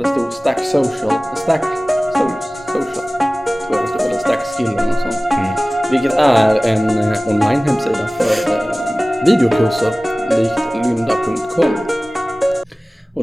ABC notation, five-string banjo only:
X:1
M:4/4
L:1/8
Q:1/4=114
K:Ebdor
V:1 name="Five-string banjo"
D2 G2 D B G e | D2 G2 D B G e | D2 F2 D A F c | D2 F2 D A F c |
E2 G2 E B G d | E2 G2 E B G d |]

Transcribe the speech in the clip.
det stod Stack Social, Stack Social. Tror jag det stod, eller Stack Skill eller något sånt. Vilket är en eh, online-hemsida för eh, videokurser likt lynda.com. Och